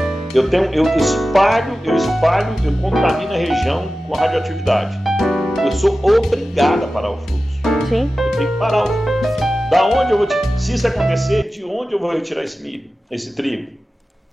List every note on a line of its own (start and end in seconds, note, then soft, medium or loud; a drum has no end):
0.00 0.46 E2 medium
0.00 0.25 A3 medium
0.00 0.25 B3 medium
0.00 0.25 D4 medium
0.00 0.26 E4 medium
0.00 0.81 D5 medium
0.30 ride medium
0.46 0.98 B1 medium
0.83 1.01 E5 medium
0.83 snare medium
0.98 1.50 G1 medium
0.98 1.33 A3 medium
0.98 1.33 B3 medium
0.98 1.33 D4 soft
0.98 1.33 F#4 medium
0.98 hi-hat pedal medium
0.98 ride medium
1.04 1.37 B4 soft
1.35 1.53 D5 medium
1.35 ride soft
1.51 2.03 F#1 medium
1.51 ride medium
1.87 2.03 A3 medium
1.87 2.03 C4 medium
1.87 2.04 E4 medium
1.87 2.04 F#4 medium
2.04 2.55 A1 medium
2.04 2.91 F#5 medium
2.04 hi-hat pedal medium
2.04 ride medium
2.40 ride soft
2.57 3.08 B1 medium
2.57 ride medium
2.92 3.07 A3 medium
2.92 3.08 B3 medium
2.92 3.08 D#4 medium
2.92 3.08 F#4 medium
2.92 3.10 G5 medium
3.09 3.60 D#2 medium
3.09 hi-hat pedal medium
3.09 ride medium
3.14 3.47 D#5 medium
3.46 ride soft
3.50 3.64 F#5 medium
3.61 4.12 E2 medium
3.61 ride medium
4.14 4.65 F#2 medium
4.14 hi-hat pedal medium
4.14 ride medium
4.18 5.01 F#5 medium
4.65 5.17 G2 medium
4.65 ride medium
5.06 5.20 G5 medium
5.19 5.53 E2 medium
5.19 5.72 G3 medium
5.19 5.72 B3 medium
5.19 5.72 D4 medium
5.19 5.73 F#4 medium
5.19 hi-hat pedal soft
5.19 ride medium
5.23 5.56 D5 medium
5.55 5.67 E5 medium
5.55 muted upright bass stroke soft
5.55 ride soft
5.71 6.22 C#2 medium
5.71 ride medium
6.07 snare soft
6.23 6.75 F2 medium
6.23 hi-hat pedal medium
6.23 ride medium
6.59 6.75 G#3 medium
6.59 6.75 B3 medium
6.59 6.75 D#4 medium
6.59 6.75 F4 medium
6.59 ride medium
6.76 7.27 D#2 medium
7.28 7.79 C#2 medium
7.28 hi-hat pedal soft
7.28 ride medium
7.64 7.79 A#3 medium
7.64 7.79 D4 medium
7.64 7.80 D#4 medium
7.64 7.80 A4 medium
7.64 snare soft
7.64 ride soft
7.80 8.31 C2 medium
7.80 ride medium
8.18 8.33 C5 medium
8.33 8.84 A#1 medium
8.33 hi-hat pedal medium
8.33 ride medium
8.37 8.71 A#4 medium
8.69 8.87 G#4 medium
8.69 ride soft
8.85 9.36 A1 medium
8.85 ride medium
8.89 9.05 A4 medium
9.07 9.22 C5 medium
9.22 9.40 D#5 medium
9.22 snare medium
9.38 9.72 A#1 medium
9.38 9.75 G5 medium
9.38 hi-hat pedal medium
9.38 ride medium
9.74 9.91 F5 medium
9.74 muted upright bass stroke soft
9.74 ride soft
9.91 10.25 D2 medium
9.91 10.28 F#5 medium
9.91 ride medium
10.27 10.39 D5 medium
10.27 muted upright bass stroke soft
10.43 10.94 B1 medium
10.43 hi-hat pedal medium
10.43 ride medium
10.79 ride medium
10.96 11.43 C2 medium
11.00 11.43 E5 medium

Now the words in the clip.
Eu tenho, eu espalho, eu espalho, eu contamino a região com radioatividade. Eu sou obrigado a parar o fluxo. Sim. Eu tenho que parar o fluxo. Sim. Da onde eu vou te... Se isso acontecer, de onde eu vou retirar esse milho, esse trigo?